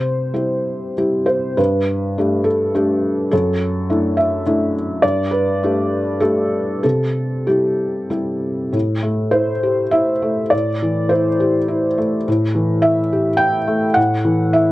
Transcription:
Already playing: C3 C5
0.34 G3 E4 G4
0.98 G3 E4 G4
1.26 C5
1.57 G2 B4
2.18 A3 D4 G4
2.44 A4
2.75 A3 D4 G4
3.31 F#2 A4
3.89 A3 D4 E4
4.17 E5
4.47 A3 D4 E4
5.02 G2 D5
5.31 B4
5.63 A3 D4 G4
6.20 A3 D4 G4 A4
6.83 C3 A4
7.47 G3 E4 G4
8.10 G3 E4 G4
8.73 A2
9.03 A3
9.31 E4 C5
9.63 G4
9.91 E4 E5
10.22 A3
10.50 A2 D5
10.83 E3
11.09 E4 C5
11.40 G4
11.68 E4
11.98 A3
12.28 A2
12.55 E3
12.82 E4 E5
13.13 G4
13.37 E4 G5
13.67 A3
13.94 A2 F#5
14.25 E3
14.53 E4 E5

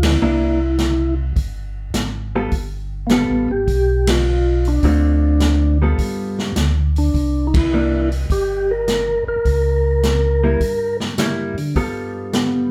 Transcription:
Already playing: D2
0.02 E4, snare, ride
0.21 C2 A#3 D4 E4
0.78 snare, closed hi-hat
1.36 G1, kick, open hi-hat
1.94 G#1, snare, closed hi-hat
2.35 G3 B3 F4 A4
2.52 G1, kick, open hi-hat
3.07 A#3, snare, closed hi-hat
3.11 G3 B3 F4 A4
3.30 A1
3.48 G#1 G4
3.67 B1, kick, open hi-hat
4.07 F4, snare, ride
4.65 D4, open hi-hat
4.83 D2 D3 A3 C4 F4, kick, open hi-hat
5.40 snare, closed hi-hat
5.82 G3 B3 F4 A4
5.98 G2, kick, open hi-hat
6.39 snare
6.56 D2, snare, closed hi-hat
6.96 D4, open hi-hat
7.14 C2, kick, open hi-hat
7.47 D#4
7.54 E4, kick, ride
7.73 E3 A#3 D4
8.12 open hi-hat
8.30 G1 G4, kick, open hi-hat
8.71 A#4
8.88 snare, closed hi-hat
9.27 G1 A#4
9.45 C#2, kick, open hi-hat
10.03 snare, closed hi-hat
10.44 G3 A#3 E4
10.60 G2, kick, open hi-hat
11.00 snare
11.18 G3 A#3 E4, snare, closed hi-hat
11.58 D3, open hi-hat
11.75 G2 G3 B3 F4 A4, kick, open hi-hat
12.33 B3, snare, closed hi-hat

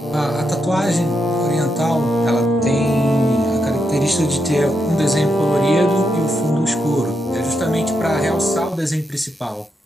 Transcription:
0.01 A#2 D3
0.44 D4
0.65 D#3
0.85 A#2 F3
1.31 D4
1.76 A#2 A#3
2.19 D4
2.58 F2 A3 D#4 F4
2.99 D#4 F4
3.36 F2
3.73 G3 D#4 F4
4.12 F2 F3
4.51 G3 D#4 F4
4.72 A3
4.90 A#2 G3
5.30 D4 F4
5.71 A#2
6.08 A3 D4 F4
6.48 A#2 A#3
6.88 D4 F4
7.24 F2 C4 F4 A4
7.61 A3 F4
7.66 A4
8.02 F2 G3
8.38 F4 A4

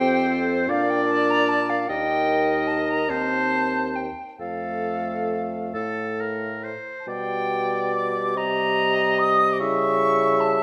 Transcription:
Already playing: F2 C4 G4 C5 G5
0.28 A4
0.68 A#2 D4 A#4 D5 F5
0.89 G5
1.08 A5
1.30 A#5
1.48 A5
1.69 F5
1.88 D#2 D#4 A#4 D#5 G5
2.67 A5
2.90 A#5
3.10 D#2 C4 C5 A5
3.95 G5
4.39 F2 A3 A4 F5
5.75 A2 A4
6.20 A#4
6.64 C5
7.00 A5
7.07 B2 G3 G4 D5 G5
7.95 D6
8.36 C3 D#5 A#5
9.19 D#6
9.53 D6
9.59 C#3 E4 E5 C#6
10.40 A5

